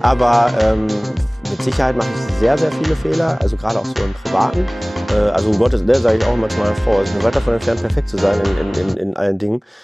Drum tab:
HH |--o---o---o---o-|--o---o---o---o-|--o---o---o---o-|--o---o---o---o-|
SH |x-xxx-xxx-xxx-xx|x-xxx-xxx-xxx-xx|x-xxx-xxx-xxx-xx|x-xxx-xxx-xxx-xx|
CP |----x-------x---|----x-x-----x---|----x-------x---|----x-x-----x---|
SD |-r-r-------r----|-r-r------------|-r-r-------r----|-r-r------------|
T1 |----------------|----------------|----------------|--------------o-|
T2 |----------------|----------------|----------------|---------------o|
BD |o---o---o---o---|o---o---o---o---|o---o---o---o---|o---o---o---o---|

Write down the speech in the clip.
Aber ähm, mit Sicherheit mache ich sehr, sehr viele Fehler, also gerade auch so im Privaten. Äh, also Gottes, ne, sage ich auch immer zu meiner Frau. Also ich bin weit davon entfernt, perfekt zu sein in, in, in, in allen Dingen.